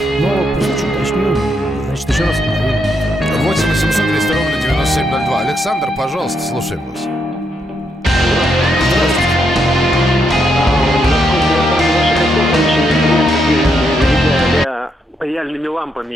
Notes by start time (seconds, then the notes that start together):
Already playing: C#2 C#3 G#3 G#4
0.23 C#2 C#3 G#3 C#4
0.60 C#2 C#3 G#3, snare, open hi-hat
0.97 C#2 C#3 G#3 C#4
1.34 C#2 C#3 G#3, open hi-hat
1.72 C#3 G#3
2.08 G#1 G#2 D#3 G#3 D#5, kick, open hi-hat
2.47 G#1 G#2 D#3
2.83 G#1 G#2 D#3, open hi-hat
3.20 D#2 G#2 D#3 G#3 C#5
3.57 G#1 G#2 D#3 C5, snare, open hi-hat
3.95 G#2 D#3 G#3 C5
4.33 C#2 G#2 D#3 D#5, open hi-hat
4.69 D#2 D#3 G3 A#3 G5, kick
5.07 D#3 G3 A#3
5.44 D#3 G3
5.81 D#3 G3
6.19 D#3 G3 A#3
6.57 D#3 G3
6.94 D#3 G3 A#3
7.32 D#3 G3
7.69 D#3 G3
8.06 F1 F2 C3 F3 G#3 C4 F4 C5, kick, crash
8.43 F1 C3 F3 G#3 C4, crash
8.61 G#3 C4 D#4 F4 D#5, snare
8.66 F3
8.81 C2 F2 C3 F3 G#3 C4 F4, crash
9.18 F1 F2 C3 F3 G#3 C4 F4 F5, crash
9.36 F3 G#3 C4, muted distorted electric guitar stroke
9.55 F1, snare, crash
9.73 G#3 C4 F4
9.77 F3
9.92 C2 C3 F3 G#3 C4 F4, crash
10.11 muted distorted electric guitar stroke
10.30 F1 F2 C3 F3 G#3 C4 F4 G#4 G#5, crash
10.47 G#3 C4 F4
10.52 F3
10.67 D2 C3 F3 G#3 C4, kick, crash
10.84 G#3 C4 F4
10.89 F3
11.04 D#2 D#3 G3 A#3 D#4 G4 G5, kick, crash
11.41 D#2 D#3 G3 A#3, crash
11.45 D#4
11.60 G3 A#3 D#4
11.78 D#2 D#3 G3 A#3 D#4 F4 F5, crash
12.15 D#2 D#3 G3 A#3 D#4, crash
12.19 D#4
12.34 G3 A#3 D#4, muted distorted electric guitar stroke
12.53 D#2 D#4 D#5, snare, crash
12.71 G3 A#3 D#4
12.90 D#2 D#3 G3 A#3 D#4, crash
13.08 muted distorted electric guitar stroke
13.27 D#2 D#3 G3 A#3 D#4, crash
13.46 G3 A#3 D#4
13.65 E2 D#3 G3 A#3 D#4, kick, crash
13.83 G3 A#3 D#4
14.01 F1 F2 C3 F3 G#3 C4 C5, kick, crash
14.38 F1 C3 F3 G#3 C4, crash
14.57 F3 G#3 C4 D#4 D#5